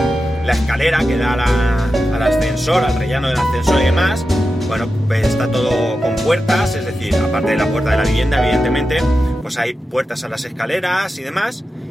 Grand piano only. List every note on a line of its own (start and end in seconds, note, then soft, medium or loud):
0.00 1.44 A#4 medium
0.00 1.45 C#5 medium
0.00 1.52 G5 loud
1.00 1.28 A#3 medium
1.00 1.28 B3 medium
1.00 1.28 C#4 medium
1.00 1.28 G4 medium
1.46 1.91 B3 medium
1.46 1.91 G4 medium
1.46 1.95 B4 medium
1.94 2.24 C#4 medium
1.94 2.23 F#4 medium
1.94 2.01 C#5 medium
2.26 2.70 D#4 medium
2.26 2.70 B4 medium
2.26 2.74 D#5 loud
2.74 3.17 F#4 medium
2.74 3.17 B4 medium
2.74 3.17 F#5 medium
3.38 3.66 B4 medium
3.38 3.66 B5 loud
3.67 4.26 G#3 medium
3.67 4.26 B3 medium
3.67 4.26 D4 medium
3.67 4.26 F#4 medium
3.67 5.20 A#4 medium
3.67 5.20 C#5 medium
3.67 5.20 D5 medium
3.67 5.28 A#5 loud
4.30 5.01 G#3 medium
4.30 5.02 B3 medium
4.30 5.02 D4 soft
4.30 5.02 F#4 medium
5.23 5.65 C#4 medium
5.23 5.64 G#4 medium
5.23 5.65 C#5 medium
5.66 5.70 C#5 medium
5.71 6.00 D#4 medium
5.71 6.01 F#4 medium
5.71 6.00 B4 medium
5.71 6.00 D#5 medium
6.02 6.46 E4 medium
6.02 6.46 C#5 medium
6.02 6.45 E5 medium
6.49 6.93 F#4 medium
6.49 6.94 C#5 medium
6.49 6.92 F#5 medium
7.13 7.42 C#4 medium
7.13 7.56 F#4 medium
7.13 7.56 C#5 medium
7.43 7.57 A3 medium
7.43 7.57 C#4 medium
7.43 7.57 E4 medium
7.43 7.57 G#4 medium
7.60 7.88 D#4 medium
7.60 7.89 A4 medium
7.60 7.67 D#5 medium
7.91 8.35 E4 medium
7.91 8.35 A4 medium
7.91 8.39 E5 medium
8.37 8.52 F#4 medium
8.37 8.82 A4 medium
8.37 8.81 D#5 medium
8.37 8.80 F#5 loud
8.52 8.80 A3 medium
8.52 8.80 C4 medium
8.52 8.81 D#4 medium
8.52 8.81 F#4 medium
9.00 9.41 B3 medium
9.00 9.41 D#4 medium
9.00 9.41 B4 medium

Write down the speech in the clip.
La escalera que da la, al ascensor, al rellano del ascensor y demás. Bueno, pues está todo con puertas, es decir, aparte de la puerta de la vivienda, evidentemente, pues hay puertas a las escaleras y demás.